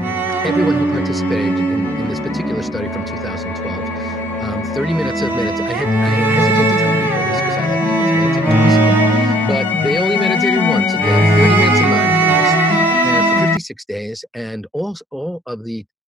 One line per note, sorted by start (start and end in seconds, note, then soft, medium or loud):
0.04 1.86 F#2 medium
0.04 0.88 F#3 medium
0.04 0.49 F#4 medium
0.04 0.88 A4 medium
0.47 0.94 D4 medium
0.92 1.82 F#3 soft
0.92 1.85 C#4 medium
0.92 1.81 A4 medium
1.82 2.79 D2 medium
1.82 2.29 F#3 soft
1.82 1.94 B3 medium
1.82 2.31 A4 medium
1.93 2.03 C#4 medium
2.01 2.12 B3 medium
2.10 2.18 C#4 soft
2.17 2.25 B3 soft
2.23 2.34 C#4 soft
2.29 2.78 G#3 soft
2.29 2.44 B3 soft
2.29 2.77 B4 soft
2.42 2.52 C#4 soft
2.50 2.76 B3 soft
2.76 5.57 E2 soft
2.76 4.75 A3 medium
2.76 4.80 A3 soft
2.76 4.81 C#5 soft
4.79 5.60 G#3 soft
4.79 5.83 E4 medium
4.79 5.60 B4 soft
5.80 6.08 A2 medium
5.80 7.16 A4 loud
5.80 8.39 C#5 medium
5.84 6.58 A2 medium
6.06 6.30 C#3 medium
6.29 6.53 E3 medium
6.52 6.74 A3 medium
6.72 6.94 E3 medium
6.93 7.16 C#3 medium
7.14 7.39 A2 medium
7.14 7.61 F#4 medium
7.37 7.60 C#3 medium
7.58 7.83 E3 medium
7.58 8.43 E4 medium
7.81 8.04 A3 medium
8.03 8.25 E3 medium
8.24 8.45 C#3 medium
8.43 9.16 A2 medium
8.43 8.68 D#3 medium
8.43 9.70 D#4 loud
8.43 11.87 F#5 medium
8.67 8.91 F#3 medium
8.90 9.13 A3 medium
9.11 9.32 B3 medium
9.31 9.52 A3 medium
9.51 9.73 F#3 medium
9.72 9.93 D#3 medium
9.91 10.16 F#3 medium
10.14 10.38 A3 medium
10.36 10.58 B3 medium
10.56 10.78 A3 medium
10.76 10.97 F#3 medium
10.97 11.20 D3 medium
11.01 11.72 G#2 medium
11.01 11.85 G#4 loud
11.18 11.42 E3 medium
11.41 11.62 G#3 medium
11.60 11.84 B3 medium
11.83 12.06 G#3 medium
11.83 12.74 F#4 loud
11.83 13.57 E5 medium
12.04 12.30 E3 medium
12.28 12.50 D3 medium
12.48 12.71 E3 medium
12.69 12.93 G#3 medium
12.69 13.57 E4 loud
12.91 13.16 B3 medium
13.14 13.38 G#3 medium
13.37 13.57 E3 medium